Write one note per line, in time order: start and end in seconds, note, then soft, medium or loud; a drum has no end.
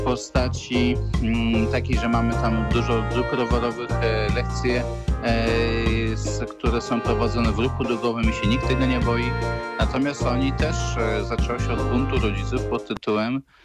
0.00 0.13 D#4 medium
0.00 0.17 D#4 medium
0.00 0.14 G#4 medium
0.00 0.18 G#4 medium
0.00 0.14 C5 medium
0.00 0.18 C5 loud
0.17 closed hi-hat soft
0.36 0.53 F1 loud
0.36 0.50 C3 medium
0.36 kick loud
0.36 closed hi-hat medium
0.55 muted clean electric guitar stroke soft
0.55 closed hi-hat medium
0.74 0.93 F1 medium
0.74 0.89 G#2 medium
0.74 0.92 F4 medium
0.74 0.96 F4 medium
0.74 0.93 G#4 medium
0.74 0.93 C5 medium
0.74 closed hi-hat medium
0.95 1.12 G#1 medium
0.95 1.02 G#4 soft
0.95 1.02 C5 soft
0.95 closed hi-hat soft
1.13 1.49 G1 medium
1.13 kick loud
1.13 cross-stick loud
1.13 closed hi-hat loud
1.34 1.48 A#2 medium
1.34 closed hi-hat soft
1.53 1.89 F1 medium
1.53 1.68 C3 medium
1.53 1.71 F4 medium
1.53 1.75 F4 medium
1.53 1.71 G#4 medium
1.53 1.75 G#4 medium
1.53 1.76 C5 loud
1.53 1.72 C5 medium
1.53 open hi-hat medium
1.74 closed hi-hat soft
1.93 4.65 F3 medium
1.93 4.65 D4 medium
1.93 2.69 F4 medium
1.93 4.65 A#4 medium
1.93 kick loud
1.93 closed hi-hat medium
2.13 2.31 A#1 medium
2.13 closed hi-hat soft
2.32 2.68 C2 medium
2.32 2.47 C3 medium
2.32 2.50 F4 medium
2.32 2.54 F4 medium
2.32 2.54 A#4 medium
2.32 2.50 A#4 medium
2.32 2.54 D5 loud
2.32 2.51 D5 medium
2.32 closed hi-hat medium
2.52 2.67 D3 medium
2.71 3.24 A#1 medium
2.71 kick loud
2.71 cross-stick loud
2.71 closed hi-hat medium
2.76 3.10 G#4 medium
2.91 closed hi-hat soft
3.10 3.28 F4 medium
3.10 3.33 F4 medium
3.10 3.29 A#4 medium
3.10 3.33 A#4 medium
3.10 3.29 D5 loud
3.10 3.33 D5 medium
3.10 closed hi-hat medium
3.16 3.50 A#4 loud
3.50 3.65 D3 medium
3.50 3.71 G#4 loud
3.50 kick loud
3.50 closed hi-hat medium
3.70 muted clean electric guitar stroke soft
3.70 closed hi-hat soft
3.89 4.26 A#1 medium
3.89 4.05 A#2 medium
3.89 4.07 F4 medium
3.89 4.11 F4 medium
3.89 4.08 A#4 medium
3.89 4.09 D5 medium
3.89 4.08 D5 loud
3.89 closed hi-hat medium
3.94 4.67 G4 medium
4.10 4.18 A#4 soft
4.10 4.18 D5 soft
4.29 5.00 A#1 medium
4.29 kick loud
4.29 cross-stick loud
4.29 closed hi-hat loud
4.49 4.64 C3 medium
4.49 closed hi-hat soft
4.68 4.84 D3 medium
4.68 4.86 F4 medium
4.68 4.90 F4 medium
4.68 4.86 A#4 loud
4.68 4.90 A#4 medium
4.68 4.91 D5 loud
4.68 4.87 D5 loud
4.68 open hi-hat medium
4.88 muted clean electric guitar stroke medium
5.07 6.24 D#3 medium
5.07 6.24 C4 medium
5.07 6.24 G#4 medium
5.07 kick loud
5.07 closed hi-hat medium
5.27 5.46 G#1 loud
5.27 closed hi-hat medium
5.47 5.83 G1 medium
5.47 5.63 A#2 medium
5.47 5.65 D#4 medium
5.47 5.69 D#4 medium
5.47 5.69 G#4 medium
5.47 5.66 G#4 medium
5.47 5.70 C5 loud
5.47 5.66 C5 loud
5.47 closed hi-hat medium
5.68 5.82 C3 medium
5.86 6.39 G#1 medium
5.86 kick loud
5.86 cross-stick loud
5.86 closed hi-hat medium
6.07 closed hi-hat soft
6.25 6.43 D#4 medium
6.25 6.48 D#4 medium
6.25 6.44 G#4 medium
6.25 6.48 G#4 medium
6.25 6.44 C5 loud
6.25 6.48 C5 medium
6.25 closed hi-hat medium
6.47 closed hi-hat soft
6.66 6.80 C3 medium
6.66 7.82 C3 medium
6.66 7.82 G#3 medium
6.66 7.82 G4 loud
6.66 kick loud
6.66 closed hi-hat medium
6.85 muted clean electric guitar stroke soft
6.85 closed hi-hat soft
7.05 7.41 G1 medium
7.05 7.20 G#2 medium
7.05 7.23 F4 medium
7.05 7.27 F4 medium
7.05 7.24 G#4 medium
7.05 7.23 G#4 medium
7.05 7.24 C5 medium
7.05 closed hi-hat medium
7.25 7.33 G#4 soft
7.25 7.33 C5 soft
7.25 closed hi-hat soft
7.44 7.80 F1 medium
7.44 kick loud
7.44 cross-stick loud
7.44 closed hi-hat loud
7.64 7.79 A#2 medium
7.64 closed hi-hat soft
7.84 7.99 C3 medium
7.84 8.05 F4 medium
7.84 8.02 F4 medium
7.84 8.06 G#4 medium
7.84 8.02 G#4 medium
7.84 8.06 C5 loud
7.84 8.02 C5 medium
7.84 open hi-hat medium
8.04 closed hi-hat soft
8.23 10.95 D3 medium
8.23 10.95 A#3 medium
8.23 10.95 F4 medium
8.23 8.99 C5 loud
8.23 kick loud
8.23 closed hi-hat medium
8.43 8.61 A#1 medium
8.43 closed hi-hat soft
8.63 8.98 C2 medium
8.63 8.77 C3 medium
8.63 8.84 F4 medium
8.63 8.81 F4 medium
8.63 8.85 A#4 medium
8.63 8.81 A#4 medium
8.63 8.85 D5 loud
8.63 8.81 D5 loud
8.63 closed hi-hat medium
8.83 8.97 D3 medium
8.83 closed hi-hat soft
9.02 9.55 A#1 medium
9.02 9.84 A#4 loud
9.02 kick loud
9.02 cross-stick loud
9.02 closed hi-hat medium
9.22 closed hi-hat soft
9.41 9.59 F4 medium
9.41 9.63 F4 medium
9.41 9.63 A#4 medium
9.41 9.60 A#4 medium
9.41 9.64 D5 medium
9.41 9.60 D5 medium
9.41 closed hi-hat medium
9.63 closed hi-hat soft
9.81 9.95 D3 medium
9.81 9.98 G#4 medium
9.81 kick loud
9.81 closed hi-hat medium
10.01 muted clean electric guitar stroke soft
10.01 closed hi-hat soft
10.16 10.21 G#4 medium
10.20 10.56 A#1 medium
10.20 10.35 A#2 medium
10.20 10.38 F4 medium
10.20 10.42 F4 medium
10.20 10.59 G4 medium
10.20 10.39 A#4 medium
10.20 10.39 D5 medium
10.20 10.39 D5 loud
10.20 closed hi-hat medium
10.41 10.48 A#4 soft
10.41 10.48 D5 soft
10.41 closed hi-hat soft
10.59 11.30 A#1 medium
10.59 11.17 F4 medium
10.59 kick loud
10.59 cross-stick loud
10.59 closed hi-hat loud
10.79 10.94 C3 medium
10.79 closed hi-hat soft
10.98 11.13 D3 medium
10.98 11.16 F4 medium
10.98 11.21 F4 medium
10.98 11.17 A#4 medium
10.98 11.21 A#4 medium
10.98 11.17 D5 loud
10.98 11.21 D5 loud
10.98 open hi-hat medium
11.18 muted clean electric guitar stroke soft
11.18 closed hi-hat soft
11.38 12.54 D#3 medium
11.38 12.54 C4 medium
11.38 12.54 G4 loud
11.38 kick loud
11.38 closed hi-hat medium
11.58 11.76 G#1 medium
11.58 closed hi-hat medium
11.77 12.13 G1 medium
11.77 11.92 A#2 medium
11.77 11.95 D#4 medium
11.77 12.00 D#4 medium
11.77 11.96 G#4 medium
11.77 12.00 G#4 medium
11.77 11.96 C5 loud
11.77 12.00 C5 loud
11.77 closed hi-hat medium
11.97 12.12 C3 medium
11.97 closed hi-hat soft
12.17 12.70 G#1 medium
12.17 kick loud
12.17 cross-stick loud
12.17 closed hi-hat medium
12.37 closed hi-hat soft
12.56 12.74 D#4 medium
12.56 12.78 D#4 medium
12.56 12.78 G#4 medium
12.56 12.75 G#4 medium
12.56 12.79 C5 medium
12.56 12.75 C5 medium
12.56 closed hi-hat medium
12.78 closed hi-hat soft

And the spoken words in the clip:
postaci mm, takiej, że mamy tam dużo dróg rowerowych, e, lekcje, e, które są prowadzone w ruchu drogowym i się nikt tego nie boi. Natomiast oni też e, zaczęło się od buntu rodziców pod tytułem